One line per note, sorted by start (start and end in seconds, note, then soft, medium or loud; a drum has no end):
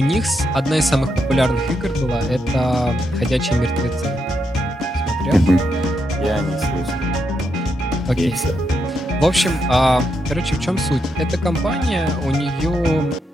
0.00 0.17 A#3 soft
0.00 0.17 C#4 soft
0.00 0.16 G#4 medium
0.00 muted fingered electric bass stroke soft
0.00 shekere soft
0.12 0.37 F2 medium
0.12 0.31 D#3 medium
0.12 0.27 G#5 medium
0.12 kick medium
0.12 closed hi-hat medium
0.12 low conga medium
0.12 shekere medium
0.26 0.39 A#5 medium
0.26 shekere soft
0.38 0.52 D#2 medium
0.38 0.57 C#3 medium
0.38 0.55 F3 medium
0.38 0.55 A#3 medium
0.38 0.56 C#4 medium
0.38 0.56 G#4 medium
0.38 0.53 G#5 medium
0.38 kick medium
0.38 closed hi-hat medium
0.38 claves medium
0.38 shekere medium
0.52 0.65 F5 medium
0.52 shekere soft
0.65 1.39 C#3 medium
0.65 1.40 G#3 soft
0.65 1.40 C4 medium
0.65 0.79 D#5 medium
0.65 muted fingered electric bass stroke soft
0.65 snare medium
0.65 closed hi-hat soft
0.65 high conga medium
0.65 shekere medium
0.79 1.02 A#1 medium
0.79 0.97 F3 medium
0.79 0.95 A#3 soft
0.79 0.95 C#4 soft
0.79 0.94 G#4 medium
0.79 0.91 F5 medium
0.79 claves medium
0.79 shekere soft
0.91 1.05 E5 medium
0.91 closed hi-hat medium
0.91 high conga medium
0.91 low conga medium
0.91 shekere medium
1.04 1.23 G3 medium
1.04 1.18 D#5 medium
1.04 high conga medium
1.04 shekere soft
1.16 1.40 A#1 medium
1.16 1.31 C#5 medium
1.16 closed hi-hat medium
1.16 high conga medium
1.16 low conga medium
1.16 claves medium
1.16 shekere medium
1.31 1.49 F3 medium
1.31 1.47 A#3 soft
1.31 1.46 C#4 soft
1.31 1.46 G#4 medium
1.31 1.43 A#4 medium
1.31 closed hi-hat soft
1.31 shekere soft
1.40 1.79 A#1 loud
1.40 1.44 A4 medium
1.40 2.45 A#4 loud
1.40 kick medium
1.40 closed hi-hat medium
1.40 shekere medium
1.56 1.73 A#3 soft
1.56 1.73 C#4 soft
1.56 1.72 G#4 medium
1.56 snare soft
1.56 high conga medium
1.56 claves medium
1.56 shekere soft
1.68 1.87 F3 medium
1.68 snare medium
1.68 closed hi-hat medium
1.68 high conga medium
1.68 low conga medium
1.68 shekere medium
1.83 2.23 G#1 medium
1.83 snare soft
1.83 closed hi-hat medium
1.83 shekere soft
1.95 2.13 C#3 medium
1.95 closed hi-hat medium
1.95 high conga medium
1.95 claves medium
1.95 shekere medium
2.09 2.24 C#4 medium
2.09 2.24 G#4 medium
2.09 shekere soft
2.21 2.49 A#2 medium
2.21 2.39 D#3 medium
2.21 kick medium
2.21 closed hi-hat medium
2.21 low conga medium
2.21 shekere medium
2.37 shekere soft
2.46 2.83 D#2 loud
2.46 2.65 C#3 medium
2.46 2.82 F3 soft
2.46 2.82 G#3 medium
2.46 2.63 A#3 medium
2.46 2.82 C#4 medium
2.46 2.64 C#4 medium
2.46 2.64 G#4 medium
2.46 kick medium
2.46 closed hi-hat medium
2.46 claves medium
2.46 shekere medium
2.63 shekere soft
2.73 snare medium
2.73 closed hi-hat medium
2.73 high conga medium
2.73 shekere medium
2.86 3.21 D#2 medium
2.86 3.04 F3 medium
2.86 3.03 C#4 soft
2.86 3.02 G#4 medium
2.86 claves medium
2.86 shekere soft
2.99 snare soft
2.99 closed hi-hat medium
2.99 low conga medium
2.99 shekere medium
3.12 3.31 G3 medium
3.12 high conga medium
3.12 shekere soft
3.24 3.37 A#1 medium
3.24 closed hi-hat medium
3.24 high conga medium
3.24 low conga medium
3.24 claves medium
3.24 shekere medium
3.39 3.56 F3 medium
3.39 3.55 C#4 soft
3.39 3.54 G#4 medium
3.39 shekere soft
3.48 3.87 D#2 loud
3.48 3.74 F3 medium
3.48 3.75 G#3 soft
3.48 3.75 C#4 medium
3.48 3.75 A#4 loud
3.48 3.51 D5 medium
3.48 kick medium
3.48 closed hi-hat medium
3.52 3.77 D#5 loud
3.52 shekere medium
3.64 3.80 C#4 soft
3.64 3.79 G#4 medium
3.64 high conga medium
3.64 claves medium
3.64 shekere soft
3.76 3.95 F3 medium
3.76 4.02 A#4 medium
3.76 4.03 D#5 medium
3.76 snare medium
3.76 closed hi-hat medium
3.76 high conga medium
3.76 low conga medium
3.76 shekere medium
3.91 4.02 D#2 medium
3.91 closed hi-hat medium
3.91 shekere soft
4.02 4.21 C#3 medium
4.02 4.28 C#5 medium
4.02 4.29 F5 medium
4.02 snare soft
4.02 closed hi-hat medium
4.02 high conga medium
4.02 claves medium
4.02 shekere medium
4.16 4.32 C#4 soft
4.16 4.32 G#4 medium
4.16 muted fingered electric bass stroke soft
4.16 shekere soft
4.27 4.52 A#1 medium
4.27 4.54 C#5 medium
4.27 4.55 F5 medium
4.27 kick medium
4.27 closed hi-hat soft
4.27 low conga medium
4.27 shekere medium
4.44 shekere soft
4.55 4.67 G2 medium
4.55 4.73 C#3 medium
4.55 4.71 A#3 medium
4.55 4.71 C#4 medium
4.55 4.71 G#4 medium
4.55 4.80 F5 medium
4.55 4.81 G#5 medium
4.55 kick loud
4.55 closed hi-hat medium
4.55 claves medium
4.55 shekere medium
4.70 shekere soft
4.80 5.06 F5 medium
4.80 5.07 G#5 medium
4.80 muted fingered electric bass stroke soft
4.80 snare medium
4.80 closed hi-hat soft
4.80 high conga medium
4.80 shekere medium
4.94 5.18 D#2 medium
4.94 5.10 C#4 soft
4.94 5.10 G#4 medium
4.94 kick medium
4.94 snare soft
4.94 claves medium
4.94 shekere soft
5.06 5.33 A#5 loud
5.06 closed hi-hat medium
5.06 low conga medium
5.06 shekere medium
5.19 5.38 G3 medium
5.19 kick medium
5.19 high conga medium
5.19 shekere soft
5.31 5.55 D#2 medium
5.31 6.59 F3 medium
5.31 6.59 G#3 soft
5.31 6.60 C#4 medium
5.31 snare soft
5.31 open hi-hat medium
5.31 high conga medium
5.31 low conga medium
5.31 claves medium
5.31 shekere medium
5.46 5.65 F3 medium
5.46 5.62 C#4 soft
5.46 5.61 G#4 medium
5.46 closed hi-hat medium
5.46 shekere soft
5.55 5.94 D#2 loud
5.55 5.83 A#4 medium
5.55 5.59 D5 medium
5.55 kick medium
5.55 closed hi-hat medium
5.55 shekere medium
5.60 5.84 D#5 loud
5.71 5.88 C#4 soft
5.71 5.87 G#4 medium
5.71 snare soft
5.71 high conga medium
5.71 claves medium
5.71 shekere soft
5.83 6.03 F3 medium
5.83 6.09 A#4 medium
5.83 6.11 D#5 medium
5.83 kick medium
5.83 snare medium
5.83 closed hi-hat soft
5.83 high conga medium
5.83 shekere medium
5.98 6.38 C#2 medium
5.98 closed hi-hat medium
5.98 shekere soft
6.10 6.28 C#3 medium
6.10 6.35 C#5 medium
6.10 6.36 F5 medium
6.10 closed hi-hat medium
6.10 high conga medium
6.10 claves medium
6.10 shekere medium
6.24 6.40 C#4 soft
6.24 6.39 G#4 medium
6.24 snare medium
6.24 shekere soft
6.36 6.64 D#3 medium
6.36 6.54 D#3 medium
6.36 6.61 C#5 medium
6.36 6.62 F5 medium
6.36 kick medium
6.36 open hi-hat medium
6.36 low conga medium
6.36 shekere medium
6.51 shekere soft
6.61 6.98 A#1 medium
6.61 8.66 C#3 medium
6.61 6.81 C#3 medium
6.61 6.78 F3 medium
6.61 8.66 G#3 soft
6.61 6.78 A#3 medium
6.61 8.67 C4 medium
6.61 6.79 C#4 medium
6.61 6.79 G#4 medium
6.61 6.87 F5 medium
6.61 6.88 G#5 medium
6.61 kick medium
6.61 closed hi-hat medium
6.61 claves medium
6.61 shekere medium
6.76 high conga medium
6.76 shekere soft
6.88 7.13 F5 medium
6.88 7.14 G#5 medium
6.88 snare medium
6.88 closed hi-hat medium
6.88 high conga medium
6.88 shekere medium
7.01 7.36 A#1 medium
7.01 7.20 F3 medium
7.01 7.18 A#3 soft
7.01 7.17 C#4 soft
7.01 7.17 G#4 medium
7.01 claves medium
7.01 shekere soft
7.13 7.39 C#5 medium
7.13 7.40 A#5 medium
7.13 closed hi-hat medium
7.13 high conga medium
7.13 low conga medium
7.13 shekere medium
7.28 7.46 G3 medium
7.28 shekere soft
7.39 7.52 F2 medium
7.39 closed hi-hat medium
7.39 high conga medium
7.39 low conga medium
7.39 claves medium
7.39 shekere medium
7.54 7.72 F3 medium
7.54 7.70 A#3 medium
7.54 7.69 C#4 medium
7.54 7.69 G#4 medium
7.54 snare soft
7.54 shekere soft
7.65 8.02 A#1 loud
7.65 kick medium
7.65 closed hi-hat medium
7.65 shekere medium
7.79 7.96 A#3 soft
7.79 7.96 C#4 medium
7.79 7.95 G#4 medium
7.79 high conga medium
7.79 claves medium
7.79 shekere soft
7.92 8.10 F3 medium
7.92 snare medium
7.92 closed hi-hat medium
7.92 high conga medium
7.92 low conga medium
7.92 shekere medium
8.05 8.17 A#1 medium
8.05 snare soft
8.05 closed hi-hat medium
8.05 shekere soft
8.17 8.36 C#3 medium
8.17 closed hi-hat medium
8.17 high conga medium
8.17 claves medium
8.17 shekere medium
8.31 8.47 A#3 soft
8.31 8.47 C#4 soft
8.31 8.47 G#4 soft
8.31 muted fingered electric bass stroke soft
8.31 shekere soft
8.40 8.67 F2 medium
8.40 8.62 D#3 medium
8.40 8.44 A4 medium
8.40 kick medium
8.40 snare soft
8.40 closed hi-hat medium
8.45 8.57 A#4 medium
8.45 low conga medium
8.45 shekere medium
8.58 8.70 G#4 medium
8.58 shekere soft
8.69 8.82 D#2 loud
8.69 10.73 C#3 medium
8.69 8.88 C#3 medium
8.69 8.86 F3 medium
8.69 10.74 G#3 soft
8.69 8.86 A#3 medium
8.69 10.74 C4 medium
8.69 8.86 C#4 medium
8.69 8.86 G#4 medium
8.69 8.83 A#4 medium
8.69 kick loud
8.69 closed hi-hat medium
8.69 claves medium
8.69 shekere medium
8.84 9.09 C#5 medium
8.84 shekere soft
8.95 muted fingered electric bass stroke soft
8.95 snare medium
8.95 closed hi-hat medium
8.95 high conga medium
8.95 shekere medium
9.09 9.33 A#1 medium
9.09 9.27 F3 medium
9.09 9.25 C#4 soft
9.09 9.24 G#4 soft
9.09 9.22 D#5 medium
9.09 claves medium
9.09 shekere soft
9.21 9.48 G#5 loud
9.21 closed hi-hat medium
9.21 high conga medium
9.21 shekere medium
9.35 9.53 F3 medium
9.35 high conga medium
9.35 shekere soft
9.47 9.71 A#1 medium
9.47 11.00 F5 medium
9.47 11.00 G#5 medium
9.47 snare soft
9.47 closed hi-hat soft
9.47 high conga medium
9.47 low conga medium
9.47 claves medium
9.47 shekere medium
9.61 9.79 F3 medium
9.61 9.77 A#3 soft
9.61 9.77 C#4 soft
9.61 9.76 G#4 medium
9.61 closed hi-hat medium
9.61 shekere soft
9.73 10.09 A#1 loud
9.73 kick medium
9.73 closed hi-hat medium
9.73 shekere medium
9.87 10.03 A#3 soft
9.87 10.02 C#4 medium
9.87 10.02 G#4 soft
9.87 high conga medium
9.87 claves medium
9.87 shekere soft
9.99 10.18 F3 medium
9.99 snare medium
9.99 closed hi-hat medium
9.99 high conga medium
9.99 shekere medium
10.13 10.53 G#1 loud
10.13 closed hi-hat medium
10.13 shekere soft
10.25 10.43 C#3 medium
10.25 closed hi-hat medium
10.25 high conga medium
10.25 claves medium
10.25 shekere medium
10.38 10.55 A#3 medium
10.38 10.54 C#4 medium
10.38 10.54 G#4 medium
10.38 shekere soft
10.51 10.79 A#2 loud
10.51 10.69 D#3 medium
10.51 kick medium
10.51 closed hi-hat medium
10.51 low conga medium
10.51 shekere medium
10.66 shekere soft
10.77 11.14 D#2 loud
10.77 10.95 C#3 medium
10.77 10.94 A#3 medium
10.77 10.94 C#4 medium
10.77 10.94 G#4 medium
10.77 kick medium
10.77 closed hi-hat medium
10.77 claves medium
10.77 shekere loud
10.91 snare soft
10.91 shekere soft
11.04 snare medium
11.04 closed hi-hat soft
11.04 high conga medium
11.04 shekere medium
11.15 11.52 D#2 medium
11.15 11.35 F3 medium
11.15 11.32 C#4 medium
11.15 11.32 G#4 medium
11.15 claves medium
11.15 shekere soft
11.29 closed hi-hat medium
11.29 low conga medium
11.29 shekere medium
11.42 11.61 G3 medium
11.42 high conga medium
11.42 shekere soft
11.55 11.68 A#1 medium
11.55 11.91 F3 medium
11.55 11.91 G#3 soft
11.55 11.92 C#4 medium
11.55 11.69 D#5 medium
11.55 closed hi-hat medium
11.55 high conga loud
11.55 low conga medium
11.55 claves medium
11.55 shekere medium
11.68 11.87 F3 medium
11.68 11.84 C#4 soft
11.68 11.84 G#4 medium
11.68 11.81 F5 medium
11.68 shekere soft
11.78 12.18 D#2 loud
11.78 11.82 G5 medium
11.78 kick medium
11.78 closed hi-hat medium
11.83 12.33 G#5 loud
11.83 shekere loud
11.94 12.10 C#4 soft
11.94 12.10 G#4 medium
11.94 high conga medium
11.94 claves medium
11.94 shekere soft
12.07 12.25 F3 medium
12.07 snare medium
12.07 closed hi-hat medium
12.07 high conga medium
12.07 low conga medium
12.07 shekere medium
12.21 12.32 D#2 medium
12.21 snare soft
12.21 closed hi-hat medium
12.21 shekere soft
12.32 12.51 C#3 medium
12.32 12.47 F5 loud
12.32 closed hi-hat medium
12.32 high conga medium
12.32 claves medium
12.32 shekere medium
12.46 12.62 C#4 soft
12.46 12.62 G#4 medium
12.46 12.73 G#5 medium
12.46 muted fingered electric bass stroke soft
12.46 shekere soft
12.58 12.83 A#1 medium
12.58 12.77 D#3 medium
12.58 kick medium
12.58 closed hi-hat medium
12.58 low conga medium
12.58 shekere medium
12.74 12.85 D#5 medium
12.74 shekere soft
12.84 12.98 G2 medium
12.84 13.03 C#3 medium
12.84 13.01 A#3 medium
12.84 13.01 C#4 medium
12.84 13.19 C#4 medium
12.84 13.02 G#4 medium
12.84 13.19 A#4 loud
12.84 kick medium
12.84 closed hi-hat medium
12.84 claves medium
12.84 shekere medium
12.99 high conga medium
12.99 shekere soft
13.11 muted fingered electric bass stroke soft
13.11 snare medium
13.11 closed hi-hat medium
13.11 high conga medium
13.11 shekere medium